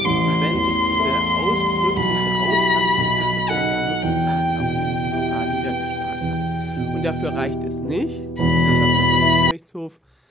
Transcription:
0.04 1.93 A1 soft
0.04 1.97 C6 medium
0.53 1.29 E2 soft
0.99 1.43 E4 soft
0.99 1.44 A4 soft
1.47 1.96 G3 soft
1.96 2.95 B1 soft
1.96 3.50 B5 medium
2.47 2.94 E4 soft
2.47 2.94 G4 soft
2.97 4.01 B1 soft
3.49 4.00 D#4 soft
3.49 4.00 A4 soft
3.49 4.04 F#5 medium
4.02 6.18 E2 soft
4.02 7.30 G5 soft
4.59 5.46 B2 soft
5.12 5.63 E4 soft
5.12 5.63 G4 soft
5.67 6.55 B3 soft
6.21 8.35 E2 soft
6.76 7.63 B2 soft
7.31 7.81 E4 soft
7.31 7.82 G4 soft
7.85 8.40 B3 soft
8.39 9.51 E1 soft
8.39 9.51 E2 medium
8.39 9.51 B5 medium
8.67 9.10 B2 soft
8.94 9.37 B3 soft
9.22 9.51 E4 soft
9.47 9.51 G4 soft

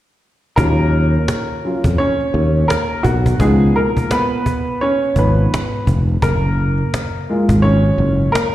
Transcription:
0.56 1.17 D#2 medium
0.56 1.63 F#3 soft
0.56 1.95 A#3 medium
0.56 1.63 C#4 soft
0.56 1.64 F4 medium
0.56 2.02 A#4 medium
0.56 cajon bass loud
1.13 cajon slap soft
1.28 cajon slap loud
1.65 1.96 F#3 soft
1.65 1.96 C#4 soft
1.65 1.96 F4 soft
1.84 1.96 F2 medium
1.84 cajon bass medium
1.98 2.66 C#4 medium
1.98 2.71 C#5 medium
1.98 cajon slap soft
2.21 cajon slap soft
2.34 2.63 D#2 medium
2.56 cajon slap soft
2.68 3.02 A#3 medium
2.68 3.01 A#4 medium
2.68 cajon slap loud
3.03 3.34 B1 medium
3.03 3.38 F#3 medium
3.03 3.40 F#4 medium
3.03 cajon bass medium
3.03 cajon slap soft
3.26 cajon bass medium
3.39 3.69 C#2 medium
3.39 4.42 F3 medium
3.39 3.74 G#3 medium
3.39 4.11 B3 soft
3.39 4.43 D#4 medium
3.39 3.73 G#4 medium
3.39 cajon bass loud
3.76 4.09 A#3 medium
3.76 4.12 A#4 medium
3.97 cajon bass medium
4.11 4.78 B3 medium
4.11 4.83 B4 medium
4.11 cajon slap medium
4.46 cajon bass medium
4.67 cajon slap soft
4.81 5.14 C#4 medium
4.81 5.17 C#5 medium
4.81 cajon slap soft
5.03 cajon slap soft
5.16 5.46 G#1 medium
5.16 5.49 F3 soft
5.16 5.84 B3 medium
5.16 5.49 D#4 soft
5.16 5.84 B4 medium
5.16 cajon bass medium
5.39 cajon slap soft
5.54 cajon slap loud
5.87 6.16 F1 medium
5.87 cajon bass medium
5.87 cajon slap soft
6.09 cajon slap soft
6.22 6.81 F#1 medium
6.22 7.28 A#3 medium
6.22 7.68 A#4 medium
6.22 cajon bass loud
6.78 cajon slap soft
6.94 cajon slap loud
7.30 8.54 G#3 soft
7.30 8.34 A#3 soft
7.30 8.54 F4 medium
7.49 7.90 G#1 medium
7.49 cajon bass loud
7.62 8.30 C#4 medium
7.62 8.35 C#5 medium
7.62 cajon slap soft
7.86 cajon slap soft
7.98 8.28 F#1 medium
8.21 cajon slap soft
8.32 8.54 A#3 medium
8.32 8.54 A#4 medium
8.32 cajon slap loud

